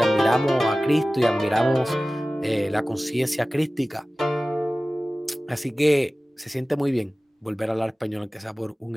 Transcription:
X:1
M:3/4
L:1/16
Q:1/4=76
K:Dm
V:1 name="Lute"
[GB] [EG] [FA] [DF] [EG]4 [DF] [B,D] [^CE] [A,C] | [A,D]8 z4 | [D,FAdf]12- | [D,FAdf]12 |]
V:2 name="Lute" clef=bass
G,,4 G,,4 A,,4 | [D,F,]12 | z12 | z12 |]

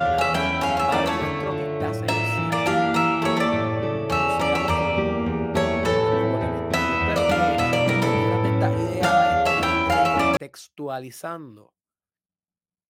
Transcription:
X:1
M:2/4
L:1/16
Q:1/4=104
K:Aphr
V:1 name="Bouzouki"
f e g2 f e d ^c- | ^c4- c z e2- | e d f2 e2 ^c d- | d4 e2 d e |
d6 ^c2 | A6 e2- | e d f2 e d B A- | A4- A z f2- |
f e g2 f e d ^c |]
V:2 name="Bouzouki"
D ^C E2 C C B, A,- | A,4- A, z B,2- | B, B, D2 B,2 A, A,- | A,4 ^C2 B, C |
B,6 A,2 | E,6 =B,2- | =B, _B, D2 =B, _B, G, E,- | E,4- E, z D2- |
D ^C E2 C C B, z |]
V:3 name="Nylon-string guitar"
[E,,E,A,^c]2 [A,^CE]2 E,,2 [A,CE]2 | D,2 [A,DF]2 A,,2 [A,DF]2 | E,2 [B,EG]2 E,2 [B,EG]2 | A,,2 [^C,EA]2 E,,2 [^CEA]2 |
E,,2 [B,EG]2 E,,2 [B,EG]2 | A,,2 [A,CE]2 E,,2 [A,CE]2 | E,,2 [^G,DE]2 =B,,2 [G,DE]2 | A,,2 [A,^CE]2 E,,2 [E,A,^c]2 |
E,,2 [A,^CE]2 E,,2 [A,CE]2 |]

